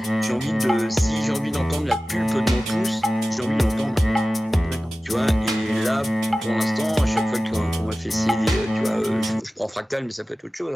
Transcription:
0.04 cello A2, closed hi-hat, cabasa
0.23 closed hi-hat, cabasa
0.41 cello A2, closed hi-hat
0.60 cabasa
0.69 low woodblock
0.79 cabasa
0.97 cello A2, kick, closed hi-hat, cabasa
1.16 closed hi-hat
1.35 cabasa
1.53 cello E2, closed hi-hat, cabasa
1.72 closed hi-hat, cabasa
1.91 closed hi-hat, low woodblock
2.09 cello A2, cabasa
2.28 cabasa
2.47 kick, snare, cabasa
2.66 cello A2, closed hi-hat
2.85 cabasa
3.03 cello A2, closed hi-hat, cabasa, low woodblock
3.22 closed hi-hat, cabasa
3.41 cello A2, closed hi-hat
3.60 kick, cabasa
3.70 cabasa
3.79 closed hi-hat
3.97 cello A2, kick, closed hi-hat, cabasa
4.15 closed hi-hat, low woodblock
4.35 cabasa
4.53 cello E2, kick, closed hi-hat, cabasa
4.71 closed hi-hat, cabasa
4.91 closed hi-hat
5.10 cello A2, cabasa
5.28 kick, cabasa
5.47 snare, closed hi-hat, cabasa
5.65 cello A2, closed hi-hat
5.69 closed hi-hat
5.72 closed hi-hat
5.75 closed hi-hat
5.78 closed hi-hat
5.81 closed hi-hat, cabasa
6.03 cello A2, closed hi-hat, cabasa
6.22 closed hi-hat, cabasa
6.33 low woodblock
6.41 cello A2, closed hi-hat
6.61 cabasa
6.79 closed hi-hat, cabasa
6.84 cabasa
6.89 cabasa
6.93 cello A2, kick, closed hi-hat, cabasa
6.98 cabasa
7.17 closed hi-hat, low woodblock
7.35 cabasa
7.53 cello E2, closed hi-hat, cabasa
7.73 closed hi-hat, cabasa
7.91 closed hi-hat
8.10 cello A2, cabasa
8.29 cabasa, low woodblock
8.47 kick, snare, closed hi-hat, cabasa
8.66 cello A2
8.85 cabasa
9.04 cello A2, closed hi-hat, cabasa
9.22 closed hi-hat, cabasa

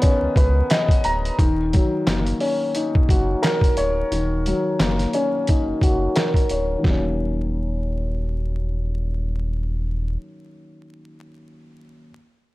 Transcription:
Already playing: grand piano B2 D#3 B3 A#4 C#5 D#5 A#5
0.02 grand piano C#4, kick, closed hi-hat
0.22 sub bass C#2
0.36 sub bass C#2, grand piano B4, kick, closed hi-hat
0.70 grand piano D#5, snare, clap, closed hi-hat
0.89 kick, closed hi-hat
1.04 sub bass D1, grand piano A#5, closed hi-hat
1.25 closed hi-hat
1.39 sub bass D#1, grand piano D#3, kick, closed hi-hat
1.73 grand piano F#3, kick, closed hi-hat
2.07 sub bass F#1, grand piano A#3, snare, clap, closed hi-hat
2.27 closed hi-hat
2.40 grand piano C#4, open hi-hat
2.75 grand piano D#4, closed hi-hat
2.95 sub bass F#1, kick
3.09 sub bass F#1, grand piano F#4, kick, closed hi-hat
3.42 grand piano A#4, snare, clap, closed hi-hat
3.61 kick, closed hi-hat
3.77 sub bass D1, grand piano C#5, closed hi-hat
4.12 sub bass D#1, grand piano D#3, closed hi-hat
4.46 grand piano F#3, closed hi-hat
4.80 sub bass F#1, grand piano A#3, snare, clap, closed hi-hat
4.99 snare, closed hi-hat
5.13 grand piano C#4, closed hi-hat
5.47 grand piano D#4, kick, closed hi-hat
5.68 sub bass F#1
5.82 sub bass F#1, grand piano F#4, kick, closed hi-hat
6.16 grand piano A#4, snare, clap, closed hi-hat
6.34 kick, closed hi-hat
6.49 sub bass D1, grand piano C#5, closed hi-hat
6.78 grand piano D#3 F#3
6.84 sub bass D#1, grand piano A#3, kick, snare
6.90 grand piano C#4

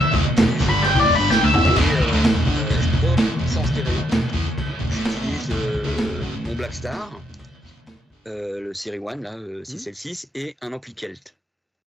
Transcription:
Already playing: lead electric guitar E5
0.01 muted distorted electric guitar stroke, muted fingered electric bass stroke
0.12 fingered electric bass E1, distorted electric guitar E2 B2, kick
0.24 muted distorted electric guitar stroke
0.37 fingered electric bass E1, distorted electric guitar E2 B2, snare, crash
0.49 muted distorted electric guitar stroke
0.59 fingered electric bass G1, distorted electric guitar G2 D3 G3, kick
0.69 lead electric guitar B5
0.83 lead electric guitar G5, crash
0.94 fingered electric bass A1, distorted electric guitar A2 E3, kick
1.00 lead electric guitar D5
1.06 fingered electric bass E1, distorted electric guitar E2 B2
1.15 fingered electric bass G1, distorted electric guitar G2 D3, lead electric guitar B5
1.29 fingered electric bass A1, distorted electric guitar A2 E3, lead electric guitar G5, snare
1.40 fingered electric bass D2, distorted electric guitar D3 A3, lead electric guitar E5
1.52 fingered electric bass E1, distorted electric guitar E2 B2 E3, mid tom
1.65 floor tom
1.76 fingered electric bass E1, distorted electric guitar E2 B2, kick, crash
1.89 muted distorted electric guitar stroke, muted fingered electric bass stroke
2.00 kick
2.12 fingered electric bass D2, distorted electric guitar D3 A3
2.23 fingered electric bass E1, distorted electric guitar E2 B2, snare, crash
2.35 fingered electric bass E1, distorted electric guitar E2 B2
2.45 fingered electric bass G1, distorted electric guitar G2 D3, kick
2.58 muted distorted electric guitar stroke
2.69 fingered electric bass E1, distorted electric guitar E2 B2, kick, crash
2.81 fingered electric bass E1, distorted electric guitar E2 B2
2.94 fingered electric bass E1, distorted electric guitar E2 B2, kick
3.16 fingered electric bass A1, distorted electric guitar A2 E3, snare, crash
3.28 muted distorted electric guitar stroke, muted fingered electric bass stroke
3.39 fingered electric bass E1, distorted electric guitar E2 B2
3.51 fingered electric bass E1, distorted electric guitar E2 B2
3.63 muted distorted electric guitar stroke, kick, crash
3.75 muted distorted electric guitar stroke, muted fingered electric bass stroke
3.86 fingered electric bass E1, distorted electric guitar E2 B2, kick
3.98 muted distorted electric guitar stroke, muted fingered electric bass stroke
4.09 fingered electric bass E1, distorted electric guitar E2 B2, snare, crash
4.22 muted distorted electric guitar stroke
4.33 fingered electric bass E2, distorted electric guitar E3 B3, kick
4.45 muted distorted electric guitar stroke, muted fingered electric bass stroke
4.58 kick, crash
4.79 fingered electric bass E1, distorted electric guitar E2 B2, kick
4.91 fingered electric bass A1, distorted electric guitar A2 E3 A3
5.04 snare, crash
5.27 fingered electric bass E1, distorted electric guitar E2 B2
5.38 muted distorted electric guitar stroke, muted fingered electric bass stroke
5.49 fingered electric bass E1, distorted electric guitar E2 B2, kick, crash
5.61 muted distorted electric guitar stroke
5.75 kick
5.84 fingered electric bass D2, distorted electric guitar D3 A3
5.97 fingered electric bass E1, distorted electric guitar E2 B2, snare, crash
6.09 fingered electric bass E1, distorted electric guitar E2 B2
6.22 fingered electric bass G1, distorted electric guitar G2 D3, kick
6.34 muted distorted electric guitar stroke
6.44 fingered electric bass E1, distorted electric guitar E2 B2, kick, crash
6.57 fingered electric bass E1, distorted electric guitar E2 B2
6.69 fingered electric bass E1, distorted electric guitar E2 B2, kick
6.92 fingered electric bass A1, distorted electric guitar A2 E3, snare, crash
7.04 muted fingered electric bass stroke, muted distorted electric guitar stroke
7.15 fingered electric bass E1, distorted electric guitar E2 B2
7.28 fingered electric bass E1, distorted electric guitar E2 B2
7.39 muted distorted electric guitar stroke, kick, crash
7.51 muted fingered electric bass stroke, muted distorted electric guitar stroke
7.63 fingered electric bass E1, distorted electric guitar E2 B2, kick
7.77 muted distorted electric guitar stroke
7.86 fingered electric bass E1, distorted electric guitar E2 B2, snare, crash
8.00 muted distorted electric guitar stroke
8.10 fingered electric bass G1, distorted electric guitar G2 D3 G3, kick
8.34 kick, crash
8.45 fingered electric bass A1, distorted electric guitar A2 E3
8.58 fingered electric bass E1, distorted electric guitar E2 B2, kick
8.69 fingered electric bass G1, distorted electric guitar G2 D3
8.81 fingered electric bass A1, distorted electric guitar A2 E3, snare
8.92 fingered electric bass D2, distorted electric guitar D3 A3
9.04 fingered electric bass E1, distorted electric guitar E2 B2 E3, mid tom
9.17 floor tom

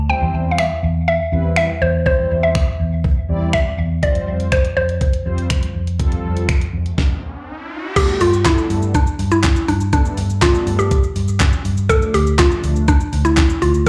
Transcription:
Already playing: fingered electric bass D2
0.09 analog polysynth G3 C4 E4 C5, synth pluck G5
0.22 fingered electric bass E2
0.34 fingered electric bass E2
0.51 synth pluck F5
0.58 synth pluck E5, finger snap
0.83 fingered electric bass E2
1.08 synth pluck E5
1.32 fingered electric bass E2, analog polysynth G3 C4 E4 B4
1.56 synth pluck E5, finger snap
1.81 fingered electric bass E2, synth pluck C5
2.06 analog polysynth G3 C4 E4 C5, synth pluck C5, kick
2.18 fingered electric bass E2
2.31 fingered electric bass E2
2.43 synth pluck E5
2.55 finger snap, kick
2.80 fingered electric bass E2
3.04 kick
3.29 fingered electric bass E2, analog polysynth G3 C4 E4 D5
3.53 synth pluck E5, finger snap, kick
3.78 fingered electric bass E2
4.03 analog polysynth G3 C4 F4 C5, synth pluck D5, kick, closed hi-hat
4.15 fingered electric bass F2, closed hi-hat
4.27 fingered electric bass F2
4.40 closed hi-hat
4.52 synth pluck C5, finger snap, kick, closed hi-hat
4.65 closed hi-hat
4.77 fingered electric bass F2, synth pluck C5
4.89 closed hi-hat
5.01 kick, closed hi-hat
5.13 closed hi-hat
5.25 fingered electric bass F2, analog polysynth G3 C4 F4 C5
5.38 closed hi-hat
5.50 finger snap, kick, closed hi-hat
5.63 closed hi-hat
5.75 fingered electric bass F2
5.87 closed hi-hat
5.99 analog polysynth G3 C4 F4 A4, kick, closed hi-hat, riser
6.12 fingered electric bass F2, closed hi-hat
6.24 fingered electric bass F2
6.37 closed hi-hat
6.49 finger snap, kick, closed hi-hat
6.61 closed hi-hat
6.73 fingered electric bass F2
6.86 closed hi-hat
6.98 kick, snare
7.96 analog polysynth G3 A3 B3 D4 A4, synth pluck G4, kick, closed hi-hat, crash, shaker
8.09 shaker
8.21 fingered electric bass G2, synth pluck F4, open hi-hat, shaker
8.33 shaker
8.45 analog polysynth G3 A3 B3 D4 A4, synth pluck E4, kick, snare, clap, closed hi-hat, shaker
8.58 shaker
8.70 fingered electric bass G2, open hi-hat, shaker
8.82 shaker
8.95 synth pluck D4, kick, closed hi-hat, shaker
9.07 shaker
9.19 fingered electric bass G2, open hi-hat, shaker
9.31 synth pluck E4, shaker
9.44 kick, snare, clap, closed hi-hat, shaker
9.56 shaker
9.68 fingered electric bass G2, synth pluck D4, open hi-hat, shaker
9.81 shaker
9.93 analog polysynth G3 A3 B3 D4 A4, synth pluck D4, kick, closed hi-hat, shaker
10.05 shaker
10.17 fingered electric bass G2, open hi-hat, shaker
10.30 shaker
10.42 analog polysynth G3 A3 B3 D4 A4, synth pluck F4, kick, snare, clap, closed hi-hat, shaker
10.55 shaker
10.67 fingered electric bass G2, open hi-hat, shaker
10.79 synth pluck G4, shaker
10.91 kick, closed hi-hat, shaker
11.04 shaker
11.16 fingered electric bass G2, open hi-hat, shaker
11.28 shaker
11.40 kick, snare, clap, closed hi-hat, shaker
11.53 shaker
11.65 fingered electric bass G2, open hi-hat, shaker
11.77 shaker
11.89 analog polysynth F3 A3 D4, synth pluck A4, kick, closed hi-hat, shaker
12.02 shaker
12.14 fingered electric bass D2, synth pluck G4, open hi-hat, shaker
12.27 shaker
12.38 analog polysynth F3 A3 D4, synth pluck F4, kick, snare, clap, closed hi-hat, shaker
12.51 shaker
12.63 fingered electric bass D2, open hi-hat, shaker
12.76 shaker
12.88 synth pluck D4, kick, closed hi-hat, shaker
13.00 shaker
13.13 fingered electric bass D2, open hi-hat, shaker
13.25 synth pluck E4, shaker
13.37 kick, snare, clap, closed hi-hat, shaker
13.50 shaker
13.62 fingered electric bass D2, synth pluck F4, open hi-hat, shaker
13.74 shaker

